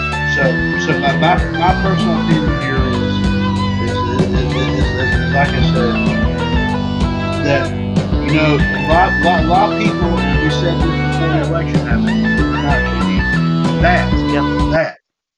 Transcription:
Already playing: picked electric bass D2, distorted electric guitar D3 D4, lead electric guitar E5
0.12 lead electric guitar A5, closed hi-hat
0.42 picked electric bass E2, distorted electric guitar E3 E4, snare
0.59 kick
0.73 picked electric bass F2, distorted electric guitar F3 F4
0.91 snare
1.05 picked electric bass E2, distorted electric guitar E3 E4, snare
1.22 snare
1.35 picked electric bass E1, distorted electric guitar E2 E3, synth drone E2 B2, kick, closed hi-hat
1.54 lead electric guitar G5
1.68 picked electric bass B1, distorted electric guitar B2 B3, kick, closed hi-hat
1.82 picked electric bass E1, distorted electric guitar E2 E3
1.86 lead electric guitar D5
1.98 picked electric bass A1, distorted electric guitar A2 A3, closed hi-hat
2.16 lead electric guitar B4
2.31 snare, closed hi-hat
2.46 picked electric bass E1, distorted electric guitar E2 E3, lead electric guitar D5, kick
2.61 closed hi-hat
2.77 picked electric bass G1, distorted electric guitar G2 G3, kick
2.93 lead electric guitar B4, closed hi-hat
3.24 kick, closed hi-hat
3.56 closed hi-hat
3.87 closed hi-hat
4.19 snare, closed hi-hat
4.34 picked electric bass D2, distorted electric guitar D3 D4, kick
4.50 lead electric guitar D6, closed hi-hat
4.69 lead electric guitar B5
4.81 picked electric bass G1, distorted electric guitar G2 G3, lead electric guitar A#5, kick, closed hi-hat
5.01 lead electric guitar A5
5.12 picked electric bass E1, distorted electric guitar E2 E3, lead electric guitar G5, kick, closed hi-hat
5.32 lead electric guitar A5
5.42 picked electric bass B1, distorted electric guitar B2 B3, closed hi-hat
5.49 lead electric guitar G5
5.60 picked electric bass E1, distorted electric guitar E2 E3, kick
5.64 lead electric guitar E5
5.75 picked electric bass A1, distorted electric guitar A2 A3, closed hi-hat
5.80 lead electric guitar D5
5.95 lead electric guitar E5
6.06 snare, closed hi-hat
6.11 lead electric guitar D5
6.23 picked electric bass E1, distorted electric guitar E2 E3, lead electric guitar B4, kick
6.38 lead electric guitar A#4, closed hi-hat
6.54 picked electric bass G1, distorted electric guitar G2 G3, lead electric guitar A4, kick
6.69 closed hi-hat
6.74 lead electric guitar B4
7.00 lead electric guitar E4, kick, closed hi-hat
7.32 closed hi-hat
7.64 closed hi-hat
7.96 snare, closed hi-hat
8.12 picked electric bass D2, distorted electric guitar D3 D4, kick
8.28 lead electric guitar D6, closed hi-hat
8.45 lead electric guitar B5
8.59 picked electric bass G1, distorted electric guitar G2 G3, lead electric guitar A5, kick, closed hi-hat
8.75 lead electric guitar A5
8.91 picked electric bass B1, distorted electric guitar B2 B3, synth drone B2, lead electric guitar A5, kick, closed hi-hat
9.06 lead electric guitar A5
9.21 picked electric bass F#2, distorted electric guitar F#3 F#4, lead electric guitar A5, closed hi-hat
9.38 picked electric bass B1, distorted electric guitar B2 B3, lead electric guitar E5, kick
9.53 picked electric bass E2, distorted electric guitar E3 E4, lead electric guitar D5, closed hi-hat
9.71 lead electric guitar E5
9.85 lead electric guitar D5, snare, closed hi-hat
10.01 picked electric bass B1, distorted electric guitar B2 B3, lead electric guitar B4, kick
10.17 lead electric guitar A4, closed hi-hat
10.33 picked electric bass D2, distorted electric guitar D3 D4, lead electric guitar A4, kick
10.49 lead electric guitar B4, closed hi-hat
10.80 lead electric guitar F#4, kick, closed hi-hat
11.12 closed hi-hat
11.43 closed hi-hat
11.74 snare, closed hi-hat
11.91 picked electric bass A1, distorted electric guitar A2 A3, kick
12.07 lead electric guitar B5, closed hi-hat
12.25 lead electric guitar A5
12.37 picked electric bass D2, distorted electric guitar D3 D4, lead electric guitar E5, kick, closed hi-hat
12.55 lead electric guitar B5
12.69 picked electric bass B1, distorted electric guitar B2 B3, lead electric guitar A5, kick, closed hi-hat
12.86 lead electric guitar E5
13.00 picked electric bass F#2, distorted electric guitar F#3 F#4, lead electric guitar B5, closed hi-hat
13.17 picked electric bass B1, distorted electric guitar B2 B3, lead electric guitar A5, kick
13.33 picked electric bass E2, distorted electric guitar E3 E4, closed hi-hat
13.37 lead electric guitar E5
13.64 lead electric guitar B4, snare, closed hi-hat
13.80 picked electric bass B1, distorted electric guitar B2 B3, kick
13.97 closed hi-hat
14.12 picked electric bass D2, distorted electric guitar D3 D4, kick
14.29 closed hi-hat
14.59 kick, closed hi-hat

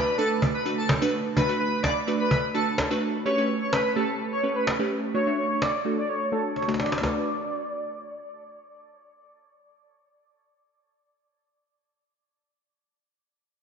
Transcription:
Already playing: digital synth lead B4
0.18 synth pluck A3 D4 F#4 B4, digital synth lead A4
0.42 cajon bass
0.54 digital synth lead B4
0.66 synth pluck A3 D4 F#4 B4
0.78 digital synth lead A4
0.89 cajon bass, cajon slap
1.02 synth pluck A3 D4 F#4 B4
1.36 synth pluck A3 D4 F#4 B4, digital synth lead B4, cajon bass
1.49 synth pluck A3 D4 F#4 B4
1.60 digital synth lead B4
1.83 digital synth lead D5, cajon bass, cajon slap
2.07 synth pluck A3 D4 F#4 B4
2.19 digital synth lead B4
2.31 cajon bass
2.54 synth pluck A3 D4 F#4 B4, digital synth lead A4
2.78 cajon bass, cajon slap
2.90 synth pluck A3 D4 F#4 B4
3.25 synth pluck A3 C#4 G4 B4, digital synth lead C#5
3.38 synth pluck A3 C#4 G4 B4
3.62 digital synth lead C#5
3.73 digital synth lead B4, cajon slap
3.96 synth pluck A3 C#4 G4 B4, digital synth lead A4
4.32 digital synth lead C#5
4.43 synth pluck A3 C#4 G4 B4
4.56 digital synth lead B4
4.67 cajon slap
4.79 synth pluck A3 C#4 G4 B4
5.14 synth pluck A3 D4 F#4 C#5, digital synth lead C#5
5.27 synth pluck A3 D4 F#4 E5
5.38 digital synth lead C#5
5.62 digital synth lead D5, cajon slap
5.85 synth pluck A3 D4 F#4 A4
5.98 digital synth lead D5
6.09 digital synth lead C#5
6.32 synth pluck A3 D4 F#4 C#5, digital synth lead A4
6.56 digital synth lead C#5, cajon slap
6.62 cajon slap
6.68 synth pluck A3 D4 F#4 C#5, cajon slap
6.74 cajon slap
6.80 digital synth lead D5, cajon slap
6.86 cajon slap
6.92 cajon slap
6.98 synth pluck A3, cajon slap
7.02 synth pluck D4 F#4 B4, digital synth lead D5, cajon bass, cajon slap

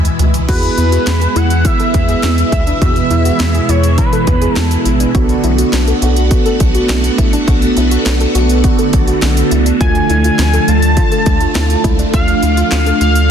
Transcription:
Already playing: analog synth bass D2, string machine B2 E3 G#3 E4
0.05 closed hi-hat
0.19 analog synth bass D2, closed hi-hat, floor tom
0.34 closed hi-hat, floor tom
0.49 analog synth bass E2, string machine B2 E3 G#3 E4, analog polysynth B3 E4 G#4 B4, synth pluck F#4, analog synth lead B4, kick, closed hi-hat, crash
0.63 closed hi-hat
0.78 analog synth bass E2, synth pluck E4, closed hi-hat
0.92 synth pluck F#4, closed hi-hat
1.07 analog synth bass E2, snare, closed hi-hat
1.21 synth pluck G#4, closed hi-hat
1.36 analog synth bass E2, synth pluck E4, analog synth lead F#5, closed hi-hat
1.50 closed hi-hat
1.65 synth pluck E4, analog synth lead E5, kick, closed hi-hat
1.80 synth pluck A4, closed hi-hat
1.94 analog synth bass E2, kick, closed hi-hat
2.09 synth pluck G#4, closed hi-hat
2.23 analog synth bass E2, synth pluck E4, snare, closed hi-hat
2.38 closed hi-hat
2.52 analog synth bass D2, synth pluck E4, analog synth lead E5, kick, closed hi-hat
2.67 synth pluck D4, closed hi-hat
2.82 analog synth bass E2, synth pluck F#4, kick, closed hi-hat
2.96 closed hi-hat
3.11 analog synth bass E2, synth pluck E4, closed hi-hat
3.25 synth pluck F#4, closed hi-hat
3.40 analog synth bass E2, snare, closed hi-hat
3.54 synth pluck G#4, closed hi-hat
3.69 analog synth bass E2, synth pluck E4, analog synth lead C#5, closed hi-hat
3.83 closed hi-hat
3.98 synth pluck E4, analog synth lead B4, kick, closed hi-hat
4.13 synth pluck A4, closed hi-hat
4.27 analog synth bass E2, kick, closed hi-hat
4.42 synth pluck G#4, closed hi-hat
4.56 analog synth bass E2, synth pluck E4, analog synth lead A4, snare, closed hi-hat
4.71 closed hi-hat
4.85 analog synth bass A1, synth pluck E4, closed hi-hat
5.00 synth pluck D4, closed hi-hat
5.15 analog synth bass B1, string machine D3 A3 B3 F#4, analog polysynth B3 D4 F#4 A4, synth pluck F#4, kick, closed hi-hat
5.29 closed hi-hat
5.44 analog synth bass B1, synth pluck E4, closed hi-hat
5.58 synth pluck F#4, closed hi-hat
5.73 analog synth bass B1, snare, closed hi-hat
5.87 synth pluck A4, closed hi-hat
6.02 analog synth bass B1, synth pluck F#4, closed hi-hat
6.16 closed hi-hat
6.31 synth pluck F#4, kick, closed hi-hat
6.46 synth pluck A4, closed hi-hat
6.60 analog synth bass B1, kick, closed hi-hat
6.75 synth pluck F#4, closed hi-hat
6.89 analog synth bass B1, synth pluck E4, snare, closed hi-hat
7.04 closed hi-hat
7.18 analog synth bass A1, synth pluck E4, kick, closed hi-hat
7.33 synth pluck D4, closed hi-hat
7.48 analog synth bass B1, synth pluck F#4, kick, closed hi-hat
7.62 closed hi-hat
7.77 analog synth bass B1, synth pluck E4, closed hi-hat
7.91 synth pluck F#4, closed hi-hat
8.06 analog synth bass B1, snare, closed hi-hat
8.20 synth pluck A4, closed hi-hat
8.35 analog synth bass B1, synth pluck F#4, closed hi-hat
8.49 closed hi-hat
8.64 synth pluck F#4, kick, closed hi-hat
8.79 synth pluck A4, closed hi-hat
8.93 analog synth bass B1, kick, closed hi-hat
9.07 synth pluck F#4, closed hi-hat
9.22 analog synth bass B1, synth pluck E4, snare, closed hi-hat
9.37 closed hi-hat
9.51 analog synth bass C#2, synth pluck E4, closed hi-hat
9.66 synth pluck D4, closed hi-hat
9.81 analog synth bass D2, string machine F3 F4, analog polysynth A3 D4 F4 A4, synth pluck F4, analog synth lead G#5, kick, closed hi-hat
9.95 closed hi-hat
10.10 analog synth bass D2, synth pluck E4, closed hi-hat
10.24 synth pluck F4, closed hi-hat
10.39 analog synth bass D2, snare, closed hi-hat
10.53 synth pluck A4, closed hi-hat
10.68 analog synth bass D2, synth pluck F4, analog synth lead A5, closed hi-hat
10.82 closed hi-hat
10.97 synth pluck F4, kick, closed hi-hat
11.12 synth pluck A4, closed hi-hat
11.26 analog synth bass D2, kick, closed hi-hat
11.40 synth pluck F4, closed hi-hat
11.55 analog synth bass D2, synth pluck E4, snare, closed hi-hat
11.70 closed hi-hat
11.84 analog synth bass C#2, synth pluck E4, kick, closed hi-hat
11.99 synth pluck D4, closed hi-hat
12.14 analog synth bass D2, string machine D4, synth pluck F4, analog synth lead F5, kick, closed hi-hat
12.28 closed hi-hat
12.43 analog synth bass D2, synth pluck E4, closed hi-hat
12.57 synth pluck F4, closed hi-hat
12.72 analog synth bass D2, analog synth lead F5, snare, clap, closed hi-hat
12.86 synth pluck A4, closed hi-hat
13.01 analog synth bass D2, synth pluck F4, analog synth lead F5, closed hi-hat
13.15 closed hi-hat

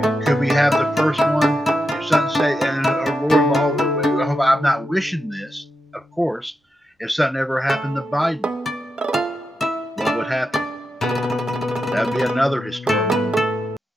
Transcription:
Already playing: koto A2 B3
0.03 shamisen A3, koto A3
0.26 koto B3, shamisen B3
0.50 shamisen D3, koto D4
0.72 shamisen E3, koto E4
0.97 shamisen F3, koto F4
1.18 shamisen E3, koto E4
1.41 shamisen D3, koto D4
1.66 shamisen E3, koto E4
1.89 shamisen F3, koto F4
2.12 shamisen E3, koto E4
2.35 koto D4
2.40 shamisen D3
2.61 shamisen F3, koto F4
2.84 shamisen E3, koto E4
3.06 shamisen D3, koto D4
3.30 koto D3 D4, shamisen D3
3.55 shamisen F3, koto F4
3.78 shamisen E3, koto E4
4.03 shamisen D3, koto D4
7.69 shamisen A3, koto A4
8.44 shamisen B3
8.66 koto D5
8.98 shamisen E5 F5
9.04 shamisen D5
9.08 shamisen B4
9.13 shamisen F4 A4, koto F5
9.61 shamisen E4, koto E5
9.98 shamisen E4, koto A5 B5
10.05 shamisen D4, koto D5 E5 F5
10.54 shamisen D4, koto D5
11.01 koto B2 B4, shamisen B3
11.09 shamisen B3, koto B4
11.15 shamisen B3, koto B4
11.23 shamisen B3, koto B4
11.30 shamisen B3, koto B4
11.38 shamisen B3, koto B4
11.47 shamisen B3, koto B4
11.53 shamisen B3, koto B4
11.61 shamisen B3, koto B4
11.68 shamisen B3, koto B4
11.75 shamisen B3, koto B4
11.83 shamisen B3, koto B4
11.87 koto B4
11.92 shamisen B3
11.97 shamisen B3, koto B4
12.05 shamisen B3, koto B4
12.11 koto B4
12.16 shamisen B3, koto B4
12.22 shamisen B3
12.26 shamisen B3, koto B4
12.87 koto A2 A4, shamisen A3
13.10 shamisen B3, koto B4
13.34 shamisen A3, koto A4

